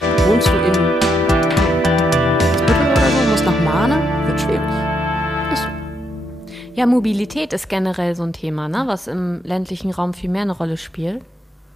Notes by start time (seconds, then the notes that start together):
Already playing: E2 B3 D4 E4 G4 B4 D5 E5 G5 D6
0.17 E2 B3 E4 G4 B4 D5, kick, open hi-hat
0.45 E2 B3 E4 G4 B4 D5, kick, closed hi-hat
0.73 B3 E4 G4 B4 D5, closed hi-hat
1.01 E2 E3 D4 E4 G4 B4 D5, snare, closed hi-hat, tambourine
1.28 E3 D4 E4 G4 B4 D5, kick, closed hi-hat
1.43 closed hi-hat
1.56 E2 B3 E4 G4 B4 D5, kick, snare, closed hi-hat
1.84 E2 E4 G4 B4 D5, closed hi-hat, high tom
1.98 closed hi-hat, high tom
2.11 E2 D4 E4 G4 B4 D5, closed hi-hat, mid tom
2.39 E2 B3 E4 G4 B4 D5, floor tom, open hi-hat
2.54 floor tom
2.62 F3 E4
2.67 D2 D3 F3 D4 E4 F4 A4 D5 E5, kick, snare
2.73 A3
2.82 E4
2.90 F3 E4
2.95 D2 F3 E4 A4 D5, kick, crash
3.01 A3
3.09 E4